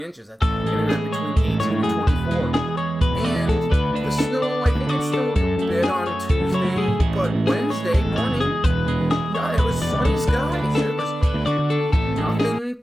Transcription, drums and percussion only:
0.42 kick loud
0.42 closed hi-hat medium
0.66 closed hi-hat medium
0.90 snare medium
0.90 closed hi-hat medium
1.13 closed hi-hat medium
1.37 kick loud
1.37 closed hi-hat medium
1.61 snare soft
1.61 closed hi-hat medium
1.84 closed hi-hat medium
2.07 kick loud
2.07 closed hi-hat medium
2.31 snare soft
2.31 closed hi-hat medium
2.54 snare loud
2.54 closed hi-hat medium
2.77 closed hi-hat medium
3.01 kick loud
3.01 closed hi-hat medium
3.26 snare soft
3.26 closed hi-hat medium
3.49 kick medium
3.49 snare soft
3.49 closed hi-hat medium
3.72 kick loud
3.72 closed hi-hat medium
3.96 closed hi-hat medium
4.19 snare medium
4.19 closed hi-hat medium
4.43 closed hi-hat medium
4.66 kick loud
4.66 closed hi-hat medium
4.89 closed hi-hat medium
5.12 closed hi-hat medium
5.36 kick loud
5.36 closed hi-hat medium
5.59 closed hi-hat medium
5.83 snare medium
5.83 closed hi-hat medium
6.06 closed hi-hat medium
6.29 kick loud
6.29 closed hi-hat medium
6.52 closed hi-hat medium
6.65 high tom medium
6.76 mid tom medium
6.88 floor tom medium
7.00 kick loud
7.00 closed hi-hat medium
7.24 closed hi-hat medium
7.48 snare medium
7.48 closed hi-hat medium
7.71 closed hi-hat medium
7.94 kick loud
7.94 closed hi-hat medium
8.18 closed hi-hat medium
8.41 closed hi-hat medium
8.64 kick medium
8.64 closed hi-hat medium
8.88 closed hi-hat medium
9.11 snare loud
9.11 closed hi-hat medium
9.35 closed hi-hat medium
9.58 kick loud
9.58 closed hi-hat medium
9.82 closed hi-hat medium
10.05 kick medium
10.05 closed hi-hat medium
10.27 kick loud
10.27 closed hi-hat medium
10.52 closed hi-hat medium
10.76 snare medium
10.76 closed hi-hat medium
10.99 closed hi-hat medium
11.23 kick loud
11.23 closed hi-hat medium
11.47 snare soft
11.47 closed hi-hat medium
11.70 closed hi-hat medium
11.93 kick loud
11.93 closed hi-hat medium
12.16 closed hi-hat medium
12.40 snare loud
12.40 closed hi-hat medium

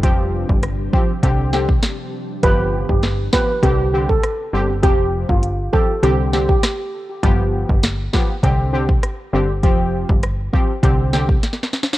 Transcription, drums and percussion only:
0.03 kick loud
0.03 closed hi-hat medium
0.49 kick loud
0.63 cross-stick medium
0.63 closed hi-hat medium
0.93 kick loud
1.23 kick medium
1.23 closed hi-hat medium
1.53 snare medium
1.69 kick loud
1.83 snare loud
1.83 closed hi-hat medium
2.43 kick loud
2.43 closed hi-hat medium
2.89 kick medium
3.03 snare loud
3.03 closed hi-hat medium
3.33 kick loud
3.33 snare loud
3.63 kick medium
3.63 closed hi-hat medium
4.09 kick loud
4.23 cross-stick medium
4.23 closed hi-hat medium
4.83 kick loud
4.83 closed hi-hat medium
5.29 kick medium
5.43 closed hi-hat medium
5.73 kick loud
6.03 closed hi-hat medium
6.33 snare medium
6.49 kick medium
6.63 cross-stick medium
6.63 snare loud
6.63 closed hi-hat medium
7.23 kick loud
7.23 closed hi-hat medium
7.69 kick loud
7.83 snare loud
7.83 closed hi-hat medium
8.13 kick loud
8.13 snare loud
8.43 kick medium
8.43 closed hi-hat medium
8.89 kick loud
9.03 cross-stick medium
9.03 closed hi-hat medium
9.63 kick loud
9.63 closed hi-hat medium
10.09 kick loud
10.23 cross-stick medium
10.23 closed hi-hat medium
10.53 kick loud
10.83 kick loud
10.83 closed hi-hat medium
11.13 snare medium
11.29 kick loud
11.43 snare medium
11.43 closed hi-hat medium
11.53 snare medium
11.63 snare medium
11.73 snare medium
11.83 snare loud
11.93 snare loud

